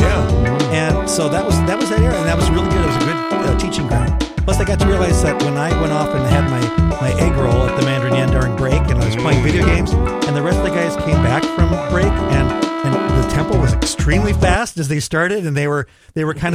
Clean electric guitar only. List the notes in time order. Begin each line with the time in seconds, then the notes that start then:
Already playing: G3 D4
0.00 F#4 A4
0.15 muted clean electric guitar stroke
0.30 muted clean electric guitar stroke
0.45 G3 D4 F#4 A4
0.58 muted clean electric guitar stroke
0.89 G3 D4 F#4 B4
1.07 muted clean electric guitar stroke
1.37 muted clean electric guitar stroke
1.50 G3 D4 F#4 A4
1.67 muted clean electric guitar stroke
1.97 muted clean electric guitar stroke
2.11 G3 D4 F#4 A4
2.28 muted clean electric guitar stroke
2.40 G3 D4 F#4 A4
2.57 muted clean electric guitar stroke
2.71 muted clean electric guitar stroke
2.87 G3 D4 F#4 B4
3.01 muted clean electric guitar stroke
3.32 G3 D4 F#4 B4
3.49 muted clean electric guitar stroke
3.62 muted clean electric guitar stroke
3.79 muted clean electric guitar stroke
3.91 G3 D4 F#4 A4
4.08 muted clean electric guitar stroke
4.38 muted clean electric guitar stroke
4.51 G3 D4 F#4 A4
4.69 muted clean electric guitar stroke
4.81 G3 D4 F#4 A4
4.99 muted clean electric guitar stroke
5.11 muted clean electric guitar stroke
5.28 G3 D4 F#4 A4
5.40 muted clean electric guitar stroke
5.71 G3 D4 F#4 B4
5.87 muted clean electric guitar stroke
6.17 muted clean electric guitar stroke
6.31 G3 D4 F#4 A4
6.47 muted clean electric guitar stroke
6.78 muted clean electric guitar stroke
6.90 G3 D4 F#4 A4
7.08 muted clean electric guitar stroke
7.20 A3 C#4 E4 A4
7.38 muted clean electric guitar stroke
7.50 muted clean electric guitar stroke
7.68 A3 C#4 E4 B4
7.81 muted clean electric guitar stroke
8.11 A3 C#4 E4 B4
8.28 muted clean electric guitar stroke
8.57 muted clean electric guitar stroke
8.72 A3 C#4 E4 A4
8.88 muted clean electric guitar stroke
9.17 muted clean electric guitar stroke
9.30 A3 C#4 E4 A4
9.47 muted clean electric guitar stroke
9.60 G3 D4 F#4 A4
9.77 muted clean electric guitar stroke
9.90 muted clean electric guitar stroke
10.07 G3 D4 F#4 A4
10.21 muted clean electric guitar stroke
10.50 G3 D4 F#4 B4
10.69 muted clean electric guitar stroke
10.98 muted clean electric guitar stroke
11.12 G3 D4 F#4 A4
11.28 muted clean electric guitar stroke
11.59 muted clean electric guitar stroke
11.72 G3 D4 F#4 A4
11.89 muted clean electric guitar stroke
12.02 G3 D4 F#4 A4
12.20 muted clean electric guitar stroke
12.33 muted clean electric guitar stroke
12.50 G3 D4 F#4 B4
12.64 muted clean electric guitar stroke
12.94 G3 D4 F#4 B4
13.10 muted clean electric guitar stroke
13.23 muted clean electric guitar stroke
13.40 muted clean electric guitar stroke
13.53 G3 D4 F#4 A4
13.70 muted clean electric guitar stroke
13.99 muted clean electric guitar stroke
14.12 G3 D4 F#4 A4
14.29 muted clean electric guitar stroke
14.42 G3 D4 F#4 A4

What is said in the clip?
Yeah. And so that was that was that era, and that was really good. It was a good uh, teaching ground. Plus, I got to realize that when I went off and had my my egg roll at the Mandarin Yen during break, and I was playing video games, and the rest of the guys came back from break, and and the tempo was extremely fast as they started, and they were they were kind